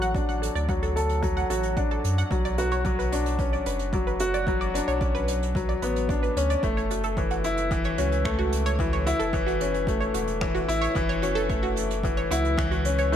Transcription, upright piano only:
Already playing: F#3 D4 F#4 A4
0.15 D4
0.69 F#3
0.96 A4
1.22 F#3
1.50 F#4
1.77 D4
2.31 F#3
2.58 F#4
2.85 F#3
3.12 D4
3.40 C#4
3.94 F#3
4.20 F#4
4.48 F#3
4.75 D4
5.02 C#4
5.56 F#3
5.83 B3
6.10 D4
6.37 C#4
6.64 A3
7.18 E3
7.45 E4
7.72 E3
7.98 C#4
8.25 A3
8.80 E3
9.07 E4
9.34 E3
9.61 C#4
9.88 A3
10.42 E3
10.68 E4
10.96 E3
11.23 C#4
11.50 A3
12.04 E3
12.31 E4
12.58 E3
12.85 C#4
13.12 A3

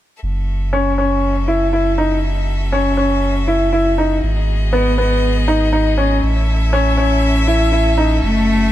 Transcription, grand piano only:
0.73 C#4
0.98 C#4
1.48 E4
1.73 E4
1.98 D#4
2.72 C#4
2.97 C#4
3.48 E4
3.73 E4
3.98 D#4
4.73 B3
4.98 B3
5.48 D#4
5.73 D#4
5.98 C#4
6.73 C#4
6.97 C#4
7.47 E4
7.72 E4
7.98 D#4

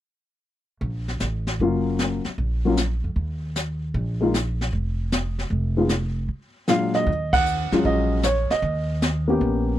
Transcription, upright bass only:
0.81 A#1
1.21 A1
1.60 F#1
2.26 muted upright bass stroke
2.38 A#1
3.04 F2
3.16 D#2
3.94 A#1
4.73 F1
5.50 F1
7.06 D#2
7.72 E2
7.85 A#1
8.51 muted upright bass stroke
8.62 D#2
9.41 A#1

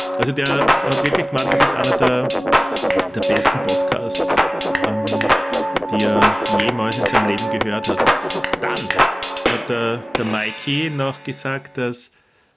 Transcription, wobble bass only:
0.46 F#1
0.69 A1
1.06 E1
1.38 F#1
1.75 F#2
2.07 F#1
2.30 F#1
2.67 F#1
2.90 F#2
3.23 F#1
4.15 F#1
4.38 A1
4.75 F#2
5.07 F#1
5.44 F#1
5.76 F#1
5.99 F#1
6.37 F#1
6.60 F#2
6.92 F#1
7.84 F#1
8.07 A1
8.44 G#1
8.90 F#2
9.46 F#1
10.15 F#1

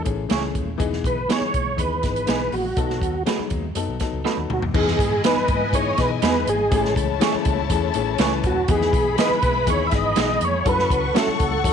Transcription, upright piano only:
0.04 E3 A3 C#4 G#4
0.29 E3 A3 C4 G#4
0.36 C#4
0.78 E3 B3 D#4 G#4
1.28 E3 B3 D#4 G4
1.35 G#4
1.77 E3 B3 D#4 G#4
2.01 E3 B3 D#4 G#4
2.26 E3 B3 D#4 G#4
2.76 F#3 B3 D#4 A4
3.25 F#3 B3 D#4 G#4
3.75 F#3 B3 D#4 A4
4.00 F#3 B3 D#4 A4
4.25 F#3 B3 C#4 A4
4.31 D#4
4.74 E3 B3 D#4 G#4
5.24 E3 B3 D#4 B4
5.73 E3 B3 D#4 G#4
5.97 E3 B3 D#4 G#4
6.22 E3 B3 D#4 F#4
6.29 G#4
6.71 E3 A3 C#4 G4
6.78 G#3
7.20 E3 G#3 A3 C#4
7.70 E3 A3 C#4 G#4
7.94 E3 A3 C#4 G#4
8.19 E3 A3 C#4 B4
8.69 E3 B3 D#4 F#4
8.75 G#4
9.17 E3 B3 D#4 G#4
9.67 E3 B3 D#4 G#4
9.91 E3 B3 D#4 G#4
10.15 E3 B3 D#4 G#4
10.65 F#3 C#4 E4 A4
11.14 F#3 C#4 E4 A4
11.63 F#3 C#4 E4 A4

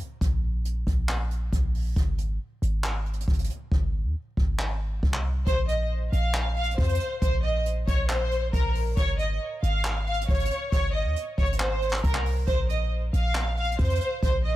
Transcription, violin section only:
5.47 C5
5.69 D#5
6.12 F5
6.56 F5
6.78 C5
7.22 C5
7.43 D#5
7.87 C#5
8.10 C5
8.53 A#4
8.97 C#5
9.19 D#5
9.63 F5
10.06 F5
10.29 C#5
10.72 C#5
10.94 D#5
11.38 C#5
11.60 C5
12.04 A#4
12.48 C5
12.69 D#5
13.13 F5
13.57 F5
13.79 C5
14.22 C5
14.44 D#5

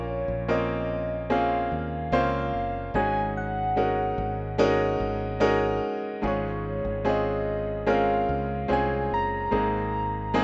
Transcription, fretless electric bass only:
Already playing: A#1
0.28 A#1
1.72 D#2
2.12 C#2
2.53 F#1
2.94 G#1
4.18 G#1
5.00 G#1
6.24 G#1
6.85 G#1
8.29 C#2
8.70 C2
9.11 F#1
9.52 G#1

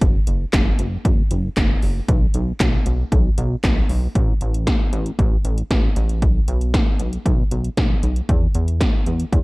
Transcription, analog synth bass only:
0.01 F#1
0.27 F#1
0.53 F#1
0.79 F#1
1.05 F#1
1.31 F#1
1.57 F#1
1.83 F#1
2.08 B1
2.34 B1
2.60 B1
2.86 B1
3.12 B1
3.38 B1
3.64 B1
3.89 B1
4.15 A1
4.41 A1
4.93 A1
5.19 A1
5.45 A1
5.71 A1
5.96 A1
6.22 B1
6.48 B1
7.00 B1
7.26 B1
7.51 B1
7.77 B1
8.03 B1
8.29 E2
8.55 E2
9.07 E2
9.33 E2

